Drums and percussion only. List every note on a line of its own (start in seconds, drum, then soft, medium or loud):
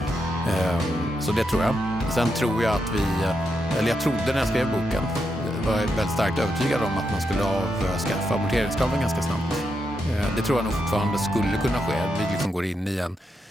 0.07 kick loud
0.07 crash loud
0.56 snare soft
0.56 ride medium
0.80 snare loud
0.80 ride medium
1.28 ride medium
1.52 kick medium
1.52 ride medium
2.00 kick loud
2.00 ride medium
2.25 snare loud
2.25 ride medium
2.73 kick medium
2.73 ride medium
2.97 kick loud
2.97 ride medium
3.46 ride medium
3.71 snare medium
3.71 ride medium
4.18 ride medium
4.43 kick medium
4.43 ride medium
4.91 kick loud
4.91 ride medium
5.15 snare loud
5.15 ride loud
5.63 kick medium
5.63 ride medium
5.88 kick loud
5.88 ride medium
6.36 ride medium
6.60 snare loud
6.60 ride medium
7.08 ride medium
7.32 kick medium
7.32 ride medium
7.81 kick loud
7.81 ride medium
8.05 snare loud
8.05 ride medium
8.53 kick medium
8.53 ride medium
8.78 kick medium
8.78 ride medium
9.26 ride medium
9.50 snare loud
9.50 ride medium
9.99 ride medium
10.23 kick medium
10.23 ride medium
10.71 kick loud
10.71 ride medium
10.96 high tom medium
11.43 kick medium
11.55 floor tom medium
11.67 kick loud
11.67 ride loud
12.15 ride medium
12.40 snare loud
12.40 ride medium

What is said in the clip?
Um, så det tror jag. Sen tror jag att vi, eller jag trodde när jag skrev boken, var väldigt starkt övertygad om att man skulle avskaffa amorteringskraven ganska snabbt. Uh, det tror jag nog fortfarande skulle kunna ske. Vi liksom går in i en